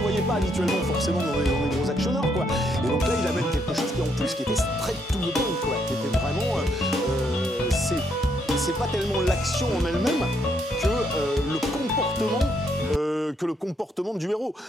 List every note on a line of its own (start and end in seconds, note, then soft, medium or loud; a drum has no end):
0.00 0.32 F#1 loud
0.00 1.46 F#3 medium
0.00 0.45 A3 medium
0.00 1.22 E4 medium
0.00 0.17 G#4 medium
0.00 0.16 B4 medium
0.00 0.71 B4 medium
0.17 1.44 G#4 medium
0.17 0.43 A4 medium
0.17 ride medium
0.31 0.42 F#2 medium
0.42 1.47 A3 medium
0.42 0.68 C#5 medium
0.42 kick medium
0.42 ride medium
0.56 0.67 F#2 medium
0.68 0.82 B4 medium
0.68 1.45 D5 medium
0.68 snare loud
0.68 ride loud
0.82 1.08 C#2 medium
0.82 0.94 A4 medium
0.94 1.44 C#3 medium
0.94 1.19 C#5 medium
0.94 ride medium
1.08 1.19 F#2 medium
1.20 1.48 E4 medium
1.20 1.33 E5 medium
1.20 ride medium
1.34 1.45 F#1 medium
1.34 1.44 B4 medium
1.45 1.70 E1 loud
1.45 3.00 E3 medium
1.45 1.98 A3 medium
1.45 2.78 D4 medium
1.45 1.73 F#4 medium
1.45 1.72 B4 loud
1.45 kick loud
1.45 snare medium
1.49 2.26 A4 medium
1.71 1.84 E1 medium
1.71 3.00 F#4 medium
1.71 1.98 A4 medium
1.71 snare medium
1.84 high tom medium
1.97 2.10 D2 loud
1.97 3.00 A3 medium
1.97 2.23 C#5 medium
1.97 high tom medium
2.23 2.36 D2 medium
2.23 2.37 B4 medium
2.23 mid tom medium
2.27 4.60 A4 medium
2.36 2.51 A4 medium
2.36 mid tom medium
2.49 2.74 E1 medium
2.49 3.00 B2 medium
2.49 2.76 C#5 medium
2.49 mid tom medium
2.74 3.00 E2 medium
2.74 2.89 E5 medium
2.74 floor tom medium
2.79 3.00 D4 medium
2.87 3.03 B4 medium
2.87 floor tom medium
3.00 3.42 E2 loud
3.00 3.28 E5 loud
3.00 kick loud
3.00 crash loud
3.27 3.41 D5 medium
3.27 ride medium
3.41 3.54 E3 medium
3.41 3.68 B4 medium
3.53 kick medium
3.53 ride medium
3.68 3.80 E3 medium
3.68 3.81 D5 medium
3.78 4.08 B4 medium
3.78 snare loud
3.78 ride loud
3.94 4.21 B1 medium
4.05 4.20 A4 medium
4.05 ride medium
4.20 4.32 E3 loud
4.20 4.47 C#5 medium
4.32 ride medium
4.47 4.57 A2 medium
4.47 4.58 B4 medium
4.58 4.82 A1 loud
4.58 4.85 E5 loud
4.58 kick loud
4.58 ride loud
4.83 4.98 A1 loud
4.83 4.97 C#5 medium
4.83 ride medium
4.97 5.23 A4 medium
5.09 5.22 G#1 loud
5.09 kick medium
5.09 ride medium
5.23 5.35 C#5 medium
5.35 5.49 G#1 loud
5.35 5.62 B4 medium
5.35 snare loud
5.35 ride loud
5.62 5.87 A1 medium
5.62 5.76 A4 medium
5.62 ride medium
5.75 6.01 C#5 medium
5.87 6.14 A2 loud
5.87 ride medium
6.01 6.14 B4 medium
6.13 6.57 F#1 loud
6.13 6.41 E5 loud
6.13 kick loud
6.13 ride loud
6.40 6.54 C#5 medium
6.40 ride medium
6.54 6.67 F#2 medium
6.54 6.80 A4 medium
6.67 kick medium
6.67 ride medium
6.81 6.93 F#2 loud
6.81 6.95 C#5 medium
6.93 7.20 B4 medium
6.93 snare loud
6.93 ride loud
7.07 7.33 C#2 medium
7.18 7.34 A4 medium
7.18 ride medium
7.33 7.45 F#2 medium
7.33 7.59 C#5 medium
7.45 ride medium
7.59 7.71 A1 medium
7.59 7.72 B4 medium
7.71 7.95 F#1 loud
7.71 7.98 E5 loud
7.71 kick loud
7.71 ride loud
7.97 8.10 F#1 medium
7.97 8.11 D5 medium
7.97 ride medium
8.11 8.38 B4 medium
8.23 8.36 C#2 medium
8.23 kick medium
8.23 ride medium
8.38 8.51 C#5 medium
8.49 8.62 C#2 loud
8.49 8.76 B4 medium
8.49 snare loud
8.49 ride loud
8.75 9.00 F#1 medium
8.75 8.89 A4 medium
8.75 ride medium
8.89 9.14 C#5 medium
9.01 9.26 F#1 medium
9.01 ride medium
9.14 9.27 B4 medium
9.27 9.70 E1 loud
9.27 9.54 E5 loud
9.27 kick loud
9.27 crash loud
9.54 9.68 D5 medium
9.54 ride medium
9.68 9.80 E2 medium
9.68 9.94 B4 medium
9.80 kick medium
9.80 ride medium
9.94 10.06 E2 loud
9.94 10.07 D5 medium
10.07 10.33 B4 medium
10.07 snare loud
10.07 ride loud
10.20 10.46 B1 medium
10.33 10.46 A4 medium
10.33 ride medium
10.44 10.58 E2 medium
10.44 10.71 C#5 medium
10.59 ride medium
10.71 10.84 G#1 loud
10.71 10.84 B4 medium
10.83 11.09 A1 loud
10.83 11.10 E5 loud
10.83 kick loud
10.83 ride loud
11.10 11.24 A1 medium
11.10 11.23 C#5 medium
11.10 ride medium
11.23 11.50 A4 medium
11.37 11.49 G#1 loud
11.37 kick medium
11.37 ride medium
11.50 11.63 C#5 medium
11.63 11.76 G#1 loud
11.63 11.89 B4 medium
11.63 snare loud
11.63 ride loud
11.89 12.14 A1 medium
11.89 12.03 A4 medium
11.89 ride medium
12.02 12.28 C#5 medium
12.16 12.40 A2 loud
12.16 ride medium
12.28 12.40 B4 medium
12.40 12.83 F#1 loud
12.40 12.66 E5 loud
12.40 kick loud
12.40 ride loud
12.67 12.80 C#5 medium
12.67 ride medium
12.80 12.93 F#2 medium
12.80 12.96 A4 medium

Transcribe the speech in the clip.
voyait pas habituellement forcément dans des, dans des gros actionneurs, quoi. Et donc là, il amène quelque chose qui, en plus, qui était straight to the point, quoi, qui était vraiment, euh, euh, c'est, c'est pas tellement l'action en elle-même que euh, le comportement. Euh, que le comportement du héros.